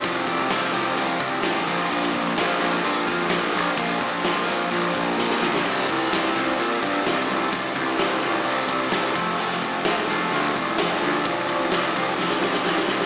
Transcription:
<<
  \new Staff \with { instrumentName = "Distorted electric guitar" } { \time 4/4 \key bes \lydian \tempo 4 = 128 <c f c' f' g'>8 <c' f' g'>8 <f c' f' g'>8 <c f c' f' g'>8 <f c' f' g'>8 <c f c' f' g'>8 <f c' f' g'>8 <bes, f bes c' f'>8 | <bes, f bes c' f'>8 <bes c' f'>8 <f bes c' f'>8 <bes, f bes c' f'>8 <f bes c' f'>8 <bes, f bes c' f'>8 <f bes c' f'>8 <bes c' f'>8 | <bes, f bes c' f'>8 <bes c' f'>8 <f bes c' f'>8 <bes, f bes c' f'>8 <f bes c' f'>8 <bes, f bes c' f'>8 <f bes c' f'>8 <bes c' f'>8 | <c g c' f'>8 <g c' f'>8 <c g c' f'>8 <c g c' f'>8 <c g c' f'>8 <c g c' f'>8 <c g c' f'>8 <g c' f'>8 |
<c g c' f'>8 <g c' f'>8 <c g c' f'>8 <c g c' f'>8 <c g c' f'>8 <c g c' f'>8 <c g c' f'>8 <f a c' f'>8 | <f a c' f'>8 <a c' f'>8 <f a c' f'>8 <f a c' f'>8 <f a c' f'>8 <f a c' f'>8 <f a c' f'>8 <a c' f'>8 | <c f g c' f'>8 <g c' f'>8 <f g c' f'>8 <c f g c' f'>8 <f g c' f'>8 <c f g c' f'>8 <f g c' f'>8 <g c' f'>8 | }
  \new Staff \with { instrumentName = "Picked electric bass" } { \clef bass \time 4/4 \key bes \lydian c,8 c,8 c,8 c,8 c,8 c,8 a,,8 bes,,8 | bes,,8 bes,,8 bes,,8 bes,,8 g,8 f,8 bes,,8 bes,,8 | bes,,8 bes,,8 bes,,8 bes,,8 bes,,8 bes,,8 bes,,8 d,8 | c,8 c,8 c,8 c,8 bes,8 g,8 c,8 c,8 |
c,8 c,8 c,8 c,8 c,8 c,8 c,8 f,,8 | f,,8 f,,8 f,,8 f,,8 d,8 c,8 f,,8 d,8 | c,8 c,8 c,8 c,8 c,8 c,8 c,8 c,8 | }
  \new DrumStaff \with { instrumentName = "Drums" } \drummode { \time 4/4 <hho bd>8 <hho bd>8 <hho sn>8 hho8 hho8 <hho bd>8 <hho sn>8 <hho bd>8 | hho16 sn16 <hho bd>8 <hho sn>8 hho8 hho8 <hho bd>8 <hho sn>8 hho8 | <hho bd>8 <hho bd>8 <hho sn>8 hho8 hho8 <hho bd>8 sn16 sn16 sn16 sn16 | <cymc bd>16 sn16 <hho bd>8 <hho sn>8 hho8 hho8 <hho bd>8 <hho sn>8 hho8 |
<hho bd>8 <hho bd>8 <hho sn>8 hho8 hho8 <hho bd>8 <hho sn>8 <hho bd>8 | hho16 sn16 <hho bd>8 <hho sn>8 hho8 hho8 <hho bd>8 <hho sn>8 hho8 | <hho bd>8 <hho bd>8 <hho sn>8 hho8 sn16 sn16 sn16 sn16 sn16 sn16 sn16 sn16 | }
>>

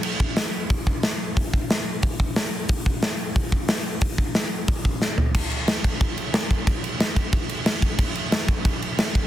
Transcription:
\new DrumStaff \with { instrumentName = "Drums" } \drummode { \time 4/4 \tempo 4 = 181 cymc8 bd8 <hho sn>4 <hho bd>8 bd8 <hho sn>4 | <hho bd>8 bd8 <hho sn>4 <hho bd>8 bd8 <hho sn>4 | <hho bd>8 bd8 <hho sn>4 <hho bd>8 bd8 <hho sn>4 | <hho bd>8 bd8 <hho sn>4 <hho bd>8 bd8 sn8 tomfh8 |
<cymc bd>8 cymc8 <cymc sn>8 <cymc bd>8 <cymc bd>8 cymc8 <cymc sn>8 <cymc bd>8 | <cymc bd>8 cymc8 <cymc sn>8 <cymc bd>8 <cymc bd>8 cymc8 <cymc sn>8 <cymc bd>8 | <cymc bd>8 cymc8 <cymc sn>8 <cymc bd>8 <cymc bd>8 cymc8 <cymc sn>8 <cymc bd>8 | }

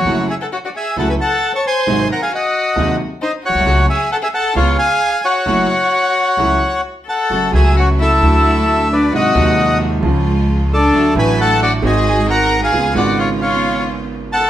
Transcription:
<<
  \new Staff \with { instrumentName = "Bandoneon" } { \time 4/4 \key fis \minor \tempo 4 = 133 <cis'' fis''>8 <e'' gis''>16 <fis'' a''>16 <cis'' fis''>16 <d'' fis''>16 <e'' gis''>8 <fis'' a''>16 <gis'' b''>16 <fis'' a''>8. <a'' cis'''>16 <gis'' bis''>8~ | <gis'' bis''>8 <fis'' ais''>16 <eis'' gis''>16 <dis'' fis''>4. r8 <bis' dis''>8 <cis'' fis''>8~ | <cis'' fis''>8 <e'' gis''>8 <fis'' a''>16 <e'' gis''>16 <fis'' a''>8 <cis'' eis''>8 <eis'' gis''>4 <cis'' fis''>8~ | <cis'' fis''>2. r8 <fis'' a''>8~ |
<fis'' a''>8 <e'' gis''>8 <cis'' fis''>8 <a' e''>2 <b' d''>8 | <dis'' fis''>4. r2 <a' d''>8~ | <a' d''>8 <gis'' b''>8 <fis'' a''>8 <d'' fis''>8 <dis'' gis''>4 <fis'' ais''>8. <eis'' gis''>16~ | <eis'' gis''>8 <d'' fis''>8 <cis'' eis''>8 <cis'' eis''>4 r4 <fis'' a''>8 | }
  \new Staff \with { instrumentName = "Violin" } { \time 4/4 \key fis \minor fis'8 gis'16 a'16 fis'16 fis'16 gis'8 a'16 b'16 a'8. cis''16 bis'8~ | bis'8 ais'16 gis'16 fis'4. r8 dis'8 fis'8~ | fis'8 gis'8 a'16 gis'16 a'8 eis'8 gis'4 fis'8~ | fis'2. r8 a'8~ |
a'8 gis'8 fis'8 e'2 d'8 | fis'4. r2 d'8~ | d'8 b'8 a'8 fis'8 gis'4 ais'8. gis'16~ | gis'8 fis'8 eis'8 eis'4 r4 a'8 | }
  \new Staff \with { instrumentName = "String section" } { \time 4/4 \key fis \minor <a e' fis'>8 r4. <a e' fis'>8 r4. | <gis bis fis'>8 r4. <gis bis fis'>8 r4. | <a cis' fis'>8 r4. <b cis' eis'>8 r4. | <a e' fis'>8 r4. <a e' fis'>8 r4. |
<a cis' fis'>8 <a cis' fis'>4. <a d' fis'>2 | <gis bis fis'>8 <gis bis fis'>4. <gis cis' eis'>2 | <a d' fis'>8 <a d' fis'>4. <gis bis fis'>2 | <b cis' eis'>8 <b cis' eis'>2.~ <b cis' eis'>8 | }
  \new Staff \with { instrumentName = "Grand piano" } { \clef bass \time 4/4 \key fis \minor <fis, cis fis a e'>8 r4. <cis, cis fis a e'>8 r4. | <gis,, gis, bis, fis gis dis'>8 r4. <dis,, dis, bis, fis gis dis'>8 r4 r32 ais,,32 b,,32 bis,,32 | <cis, cis fis a fis'>8 r4. <cis, cis gis b eis'>8 r4. | <fis, cis fis a e'>8 r4. <cis, cis fis a e'>8 r4. |
<fis, cis fis a fis'>8 <cis, cis fis a fis'>4. <d, d fis a fis'>2 | <gis,, gis, bis, fis gis dis'>8 <dis,, dis, bis, fis gis dis'>4. <cis, cis eis gis eis'>2 | <d, d fis a fis'>8 <a,, a, d fis a fis'>4. <gis,, gis, dis gis bis fis'>2 | <cis, cis gis b eis'>8 <gis,, gis, cis gis b eis'>2.~ <gis,, gis, cis gis b eis'>8 | }
  \new Staff \with { instrumentName = "Upright bass" } { \clef bass \time 4/4 \key fis \minor fis,,16. r4. r32 cis,16. r4. r32 | gis,,16. r4. r32 dis,16. r4 r16 ais,,32 b,,32 bis,,32 | cis,16. r4. r32 cis,16. r4. r32 | fis,,16. r4. r32 cis,16. r4. r32 |
fis,,16. r32 cis,4~ cis,16. r32 d,4.~ d,16. r32 | gis,,16. r32 dis,4~ dis,16. r32 cis,4.~ cis,16. r32 | d,16. r32 a,,4~ a,,16. r32 gis,,4.~ gis,,16. r32 | cis,16. r32 gis,,2.~ gis,,16. r32 | }
>>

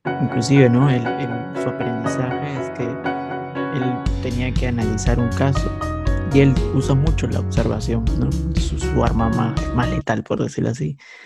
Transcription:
<<
  \new Staff \with { instrumentName = "Upright piano" } { \time 4/4 \key cis \dorian \tempo 4 = 120 <cis' fis' b' fis''>8 <cis' fis' b' fis''>8 <cis' fis' b' fis''>8 <cis' fis' b' fis''>8 <cis' fis' b' fis''>8 <cis' fis' b' fis''>8 <cis' fis' b' e''>8 <cis' fis' b' fis''>8 | <cis' fis' b' dis''>8 <cis' fis' b' fis''>8 <cis' fis' b' e''>8 <cis' fis' b' e''>8 <cis' fis' b' fis''>8 <cis' fis' b' fis''>8 <cis' fis' b' cis''>8 <cis' fis' b' fis''>8 | r4. <fis fis'>8. <cis' cis''>8. <dis' dis''>8 <dis' dis''>8 | <cis' cis''>8 <ais ais'>8 <gis gis'>8 <fis fis'>2 r8 |
r4. <fis fis'>8. <cis' cis''>8. <dis' dis''>8 <dis' dis''>8 | }
  \new Staff \with { instrumentName = "Upright piano" } { \clef bass \time 4/4 \key cis \dorian <fis,, fis,>1 | <fis,, fis,>1 | <fis b cis'>1 | <fis b>8 r2. r8 |
<e cis' dis'>2~ <e cis' dis'>8 <e cis' dis'>8 r4 | }
  \new Staff \with { instrumentName = "Fingered electric bass" } { \clef bass \time 4/4 \key cis \dorian r1 | r1 | fis,,8 fis,,8 fis,,8 fis,,8 fis,,8 fis,8 fis,,8 e,,8 | fis,,8 fis,,8 fis,,8 fis,,8 fis,,8 fis,8 fis,,8 b,,8 |
cis,8 cis,8 cis,8 cis,8 cis,8 cis8 cis,8 b,,8 | }
  \new DrumStaff \with { instrumentName = "Drums" } \drummode { \time 4/4 r4 r4 r4 r4 | r4 r4 r4 r4 | <cymc bd>8 hh8 <hh bd sn>8 hh8 <hh bd>8 hh8 <hh bd sn>8 hh8 | <hh bd>8 hh8 <hh bd sn>8 hh8 <hh bd>8 hh8 <hh bd sn>8 hh8 |
<hh bd>8 hh8 <hh bd sn>8 hh8 <hh bd>8 hh8 <hh bd sn>8 hh8 | }
>>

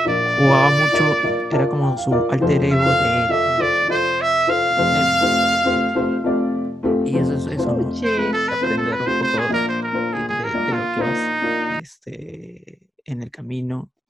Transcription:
<<
  \new Staff \with { instrumentName = "Trumpet" } { \time 4/4 \key f \major \tempo 4 = 102 d''2. r4 | r8 f''4 e''8 d''8 c''8 e''8 f''8~ | f''2. r4 | r4. c''16 b'16 a'16 b'16 c''16 a'16 b'16 c''16 c''16 aes'16 |
bes'16 c''16 bes'8 aes'16 aes'16 bes'8 f'8 ees'4. | }
  \new Staff \with { instrumentName = "Upright piano" } { \time 4/4 \key f \major << { r2 r8 a''8 g''16 f''8. | r1 | r1 | r1 |
r1 | } \\ { <f' bes' d''>8 r16 <f' bes' d''>8 r16 <f' bes' d''>16 r16 <f' bes' d''>16 r16 <f' bes' d''>8. r16 <f' bes' d''>16 r16 | <f' a' c''>8 r16 <f' a' c''>8 r16 <f' a' d''>16 r16 <f' a' c''>16 r16 <f' a' d''>8. r16 <f' a' c''>16 r16 | <a c' f' g' c''>8 r16 <a c' f' g' c''>8 r16 <a c' f' g' c''>16 r16 <a c' f' g' c''>16 r16 <a c' f' g' d''>8. r16 <a c' f' g' a'>16 r16 | <a c' f' c''>8 r16 <a c' f' c''>8. r16 <a c' f' a'>8 r16 <a c' f' c''>8 r16 <a c' f' g'>8 r16 |
<bes d' f' d''>8 r16 <bes d' f' c''>8. r16 <bes d' f' d''>8 r16 <bes d' f' c''>8 r16 <bes d' f' bes'>8 r16 | } >> }
  \new Staff \with { instrumentName = "Upright piano" } { \clef bass \time 4/4 \key f \major <bes,, bes,>1 | <f,, f,>1 | <f,, f,>1 | <f,, f,>1 |
<bes,, bes,>1 | }
>>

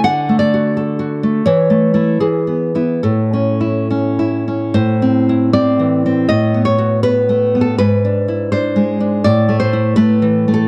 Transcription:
\new Staff \with { instrumentName = "Nylon-string guitar" } { \time 2/4 \key a \major \tempo 4 = 80 << { fis''8 d''4 r8 | cis''4 gis'4 | a'4. r8 | \key a \minor c''4 d''4 |
dis''8 cis''8 b'8. a'16 | b'4 c''4 | d''8 c''8 b'8. a'16 | } \\ { \tuplet 3/2 { d8 a8 fis'8 a'8 fis'8 a8 } | \tuplet 3/2 { e8 a8 <a e'>8 e8 b8 <b e'>8 } | \tuplet 3/2 { a,8 cis'8 e'8 cis'8 e'8 cis'8 } | \tuplet 3/2 { a,8 c'8 e'8 c'8 e8 c'8 } |
\tuplet 3/2 { a,8 b8 fis'8 b8 a8 b8 } | \tuplet 3/2 { gis,8 d'8 e'8 d'8 gis8 d'8 } | \tuplet 3/2 { a,8 a8 e'8 a8 e8 a8 } | } >> }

